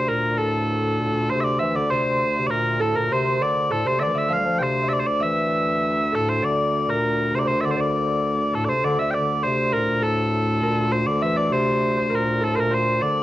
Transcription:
Already playing: D2 C3 A4 C5 D5 E5
0.08 A#2 A#4
0.38 A2 A4
0.99 A#2
1.07 A2
1.13 A#2
1.30 C3 C5
1.40 D5 E5
1.59 E3 E5
1.67 E3
1.75 D3 D5
1.90 C3 C5
2.37 C3
2.47 A#2 A#4 D5
2.80 A2 A4
2.95 A#2 A#4
3.11 C3 C5
3.42 D3 D5
3.70 A2 A4
3.86 C3 C5
4.00 D2 D3 D5 E5
4.07 E3
4.13 D3 E5
4.18 E5
4.29 F3 F5
4.33 F5
4.38 G3
4.45 F3
4.59 C3 C5 G5
4.63 C5
4.83 E5
4.89 D5 E5
4.93 D5
5.00 C5
5.07 D5
5.20 E3 E5
6.12 A2 A4
6.29 C5
6.42 D3 D5
6.88 A#2 A#4
7.33 C3 C5
7.39 D5
7.45 C3 C5
7.61 D3 D5 E5
7.65 D5
7.71 C5
7.77 D3 D5
7.81 D5
8.53 A2 A4
8.65 C5 D5
8.69 C3 C5
8.82 D2 D3 D5
8.99 E5
9.11 D5 G5
9.16 D3
9.43 C3 C5
9.72 A#2 A#4
9.82 A2
9.89 A#2
10.02 A2 A4
10.62 A#2 A#4
10.92 C5
11.07 D3 D5
11.21 E3 E5
11.36 D5
11.51 C3 C5
11.97 C5
12.03 C3
12.10 A#2 A#4
12.15 A#4
12.41 A2 A4
12.55 A#2 A#4 C5
12.60 A#4
12.71 C5
13.01 D3 D5

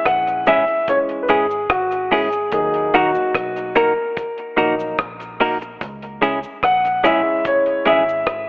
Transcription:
Already playing: E3 G#3 C#4
0.05 A#1 F#5, kick, cross-stick, closed hi-hat
0.27 closed hi-hat, cabasa
0.47 G#3 C#4 E4 G#4 E5, closed hi-hat, cabasa
0.68 closed hi-hat
0.88 E3 G#3 C#4 C#5, kick, closed hi-hat, cabasa
1.09 closed hi-hat
1.23 B4
1.28 G#1 G#3 C#4 E4 G#4, closed hi-hat, cabasa
1.51 cabasa
1.70 G#1 F#4, kick, cross-stick, closed hi-hat
1.91 closed hi-hat, cabasa
2.11 G#3 C#4 E4 G#4, open hi-hat
2.32 muted clean electric guitar stroke, closed hi-hat, cabasa
2.52 D#2 F#3 A#3 D#4 G#4, kick, closed hi-hat, cabasa
2.74 closed hi-hat
2.94 D#2 A#3 D#4 F#4 A#4, closed hi-hat, cabasa
3.15 cabasa
3.35 B1, kick, cross-stick, closed hi-hat
3.56 closed hi-hat, cabasa
3.76 A#3 D#4 F#4 A#4, closed hi-hat, cabasa
4.17 kick, closed hi-hat, cabasa
4.38 closed hi-hat
4.57 A#1 F#3 A#3 D#4 F#4 A#4, closed hi-hat, cabasa
4.80 cabasa
4.99 A#1, kick, cross-stick, closed hi-hat
5.20 closed hi-hat, cabasa
5.40 A#3 D#4 F#4 A#4, open hi-hat
5.62 muted clean electric guitar stroke, closed hi-hat, cabasa
5.81 C#2, kick, closed hi-hat, cabasa
6.02 closed hi-hat
6.22 C#2 G#3 C#4 E4 G#4, closed hi-hat, cabasa
6.43 cabasa
6.63 A#1 F#5, kick, cross-stick, closed hi-hat
6.85 closed hi-hat, cabasa
7.04 G#3 C#4 E4 G#4 E5, closed hi-hat, cabasa
7.45 C#5, kick, closed hi-hat, cabasa
7.66 closed hi-hat
7.85 G#1 G#3 C#4 E4 G#4 E5, closed hi-hat, cabasa
8.09 cabasa
8.27 G#1, kick, cross-stick, closed hi-hat

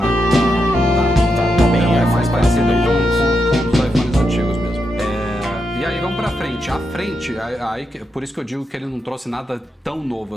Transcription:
Already playing: A#1 F3 A#3 C4 D4 G4 A4 D5 A5 C6
0.31 snare, closed hi-hat
0.74 C2 F4
1.16 A1 F4, kick, closed hi-hat
1.55 F3 A#3, kick
1.59 A#1 C4 D5, closed hi-hat
1.63 A5
2.02 D#4
2.43 F4, kick, closed hi-hat
2.87 A#4
3.52 snare
3.72 A1, snare
3.95 snare
4.10 F3 A#3, kick, closed hi-hat
4.14 A#1 C4 D4
4.18 A4
4.99 G4, closed hi-hat
5.42 F4, finger snap, closed hi-hat
5.85 C2
6.26 D2, kick, closed hi-hat
6.65 F3 A#3
6.69 D#2 C4 D#4 A#4, kick, closed hi-hat
6.73 G4
7.54 closed hi-hat
7.97 finger snap, closed hi-hat
8.82 D2, kick, closed hi-hat

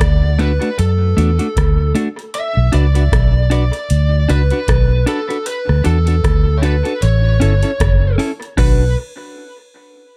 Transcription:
Already playing: D5
0.00 D2, kick, cross-stick, closed hi-hat
0.39 A3 D4 F#4 B4, closed hi-hat
0.61 A3 D4 F#4, closed hi-hat
0.79 F#2 A4, closed hi-hat
1.17 E2 A3 D4 F#4, closed hi-hat
1.39 A3 D4 F#4, closed hi-hat
1.57 D2, kick, cross-stick, closed hi-hat
1.95 A3 D4 F#4, closed hi-hat
2.19 closed hi-hat
2.34 E5, closed hi-hat
2.57 B1
2.72 C#2 D4 F#4 B4 D5, closed hi-hat
2.95 D4 F#4 B4, closed hi-hat
3.12 B1, kick, cross-stick, closed hi-hat
3.50 D4 F#4 B4 D5, closed hi-hat
3.73 closed hi-hat
3.90 D2, closed hi-hat
4.29 C#2 D4 F#4 B4, closed hi-hat
4.50 D4 F#4 B4, closed hi-hat
4.68 B1, kick, cross-stick, closed hi-hat
5.06 D4 F#4 A4 B4, closed hi-hat
5.29 D4 F#4 B4, closed hi-hat
5.46 B4, closed hi-hat
5.69 D2, cross-stick
5.84 E2 D4 F#4 A4, closed hi-hat
6.06 D4 F#4 A4, closed hi-hat
6.24 D2, kick, cross-stick, closed hi-hat
6.58 C#5
6.62 D4 F#4 A4 B4, closed hi-hat
6.84 D4 F#4 A4, closed hi-hat
7.02 A1 C#5, closed hi-hat
7.40 G1 C#4 E4 A4, closed hi-hat
7.63 C#4 E4 A4, closed hi-hat
7.80 F#1, kick, cross-stick, closed hi-hat
8.18 C#4 E4 A4, open hi-hat
8.42 closed hi-hat
8.57 B1 D4 F#4 B4, kick, crash

